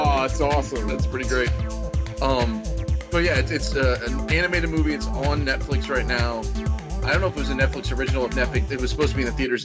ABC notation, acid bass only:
X:1
M:4/4
L:1/16
Q:"Swing 16ths" 1/4=127
K:Am
V:1 name="Acid bass" clef=bass
A, D, G,, A,, z A,, A,2 D, G,, A,, z A,, A,2 D, | G,, A,, z A,, A,2 D, G,, A,, z A,, G,,2 A,, A, A,, | z A,, A,2 D, G, A,, z A,, A,2 D, G, A,, z A,, | A,2 D, G, A,, z A,, A,2 D, G, A,, z A,, A,2 |
D, G, A,, z A,, A,2 D, G, A,, z A,, A,2 D, G, |]